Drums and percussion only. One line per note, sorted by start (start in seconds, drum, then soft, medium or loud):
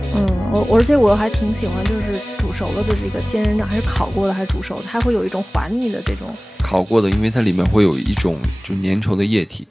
0.03 open hi-hat loud
0.16 closed hi-hat medium
0.16 shaker medium
0.28 kick loud
0.55 open hi-hat loud
0.80 kick loud
0.80 clap loud
1.07 open hi-hat loud
1.34 kick loud
1.61 open hi-hat loud
1.86 kick loud
1.86 clap loud
2.13 open hi-hat loud
2.40 kick loud
2.66 open hi-hat loud
2.91 kick loud
2.91 clap loud
3.19 open hi-hat loud
3.45 kick loud
3.70 open hi-hat loud
3.84 kick medium
3.96 kick loud
3.96 clap loud
4.23 open hi-hat loud
4.50 kick loud
4.76 open hi-hat loud
5.01 kick loud
5.01 clap loud
5.28 open hi-hat loud
5.55 kick loud
5.81 open hi-hat loud
6.07 kick loud
6.07 clap loud
6.34 open hi-hat loud
6.60 kick loud
6.86 open hi-hat loud
7.12 kick loud
7.12 clap loud
7.39 open hi-hat medium
7.66 kick loud
7.92 open hi-hat medium
8.06 kick medium
8.17 kick loud
8.17 clap loud
8.44 kick loud
8.44 crash medium